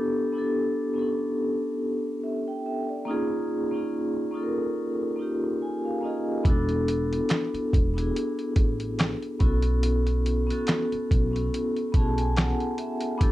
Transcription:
0.00 0.22 B3 loud
0.00 0.23 D4 medium
0.00 0.24 E4 medium
0.00 0.24 G4 medium
0.00 0.25 A4 loud
0.32 0.86 B3 medium
0.32 0.86 D4 medium
0.32 0.87 E4 medium
0.37 0.88 G4 medium
0.37 0.88 A4 medium
0.94 2.39 B3 medium
0.94 1.03 C#4 soft
0.94 2.40 E4 medium
0.94 2.40 G4 medium
0.99 2.42 D4 medium
0.99 2.41 A4 medium
2.24 2.46 E5 medium
2.48 2.64 G5 medium
2.66 2.88 E5 medium
2.89 3.29 D5 medium
3.05 3.61 A#3 loud
3.05 3.61 C#4 medium
3.05 3.62 D#4 loud
3.09 3.63 F4 medium
3.09 3.63 G#4 loud
3.71 4.24 A#3 medium
3.71 4.25 C#4 medium
3.71 4.25 D#4 medium
3.75 4.26 F4 medium
3.75 4.27 G#4 medium
4.31 5.05 A#3 medium
4.31 5.06 C#4 medium
4.31 5.06 D#4 medium
4.31 5.07 F4 medium
4.37 4.43 A4 medium
4.43 5.11 A#4 medium
5.16 5.90 A#3 medium
5.16 5.90 C#4 medium
5.16 5.91 D#4 medium
5.21 5.92 F4 medium
5.21 5.93 G4 medium
5.62 5.83 G#5 medium
5.85 6.02 F5 medium
6.01 6.38 A#3 medium
6.01 6.39 C#4 medium
6.01 6.40 D#4 medium
6.01 6.43 D#5 medium
6.05 6.40 F4 medium
6.05 6.41 G#4 medium
6.44 7.18 E1 medium
6.44 7.69 B3 loud
6.44 7.70 D4 loud
6.44 7.70 E4 loud
6.44 kick loud
6.44 closed hi-hat medium
6.48 7.71 F#4 medium
6.48 7.72 A4 loud
6.69 closed hi-hat soft
6.88 closed hi-hat medium
7.13 closed hi-hat soft
7.29 snare loud
7.29 clap medium
7.29 closed hi-hat medium
7.54 muted upright bass stroke soft
7.54 closed hi-hat soft
7.73 8.09 E1 medium
7.73 kick medium
7.73 closed hi-hat medium
7.94 9.35 B3 medium
7.94 9.35 D4 medium
7.94 9.36 E4 medium
7.98 9.37 F#4 medium
7.98 9.38 G#4 medium
7.98 closed hi-hat soft
8.16 closed hi-hat medium
8.39 closed hi-hat soft
8.56 9.13 A1 medium
8.56 kick medium
8.56 closed hi-hat medium
8.80 closed hi-hat soft
8.99 snare loud
8.99 clap medium
8.99 closed hi-hat medium
9.22 closed hi-hat soft
9.40 10.49 B1 medium
9.40 10.29 B3 medium
9.40 10.30 C#4 medium
9.40 10.31 E4 medium
9.40 kick medium
9.40 closed hi-hat medium
9.44 10.31 F#4 medium
9.44 10.32 A4 medium
9.62 closed hi-hat soft
9.83 closed hi-hat medium
10.07 closed hi-hat soft
10.26 closed hi-hat medium
10.47 11.17 B3 medium
10.47 11.18 C#4 medium
10.47 11.19 E4 medium
10.47 11.19 F#4 medium
10.47 closed hi-hat soft
10.52 11.20 A4 medium
10.67 snare medium
10.67 clap medium
10.67 closed hi-hat medium
10.92 muted upright bass stroke soft
10.92 closed hi-hat soft
11.11 11.47 B1 medium
11.11 kick medium
11.11 closed hi-hat medium
11.31 11.84 B3 medium
11.31 11.85 C#4 medium
11.31 11.86 E4 medium
11.35 11.86 F#4 medium
11.35 11.87 A4 medium
11.35 closed hi-hat soft
11.54 closed hi-hat medium
11.77 closed hi-hat soft
11.92 12.51 B1 medium
11.92 13.02 B3 medium
11.92 13.03 C#4 medium
11.92 13.04 E4 medium
11.92 12.17 A5 medium
11.92 kick medium
11.92 closed hi-hat medium
11.97 13.04 F#4 medium
11.97 13.05 G#4 medium
12.18 12.35 G#5 medium
12.18 closed hi-hat soft
12.36 12.75 F#5 medium
12.36 snare loud
12.36 clap medium
12.36 closed hi-hat medium
12.60 closed hi-hat soft
12.78 13.18 E5 medium
12.78 closed hi-hat medium
13.01 closed hi-hat medium
13.18 13.32 A1 medium
13.18 13.32 B3 loud
13.18 13.32 D4 medium
13.18 13.32 E4 loud
13.18 13.32 G4 medium
13.18 kick loud
13.18 closed hi-hat medium
13.23 13.32 A4 loud

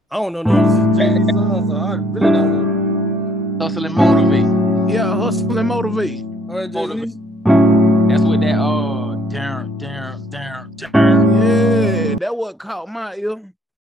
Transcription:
0.45 3.95 A2 soft
0.50 2.20 G3 soft
0.50 2.21 D4 soft
0.57 2.23 E4 soft
2.21 3.97 G3 soft
2.21 3.97 D4 soft
2.21 3.98 E4 soft
3.97 7.44 A2 soft
3.97 7.46 F#3 soft
3.97 7.47 C#4 soft
4.01 7.48 E4 soft
7.46 10.93 A2 soft
7.46 10.94 F#3 soft
7.46 10.93 C#4 soft
7.50 10.94 E4 soft
10.94 12.18 A2 soft
10.94 12.18 G3 soft
10.94 12.18 C#4 soft
10.94 12.18 E4 soft

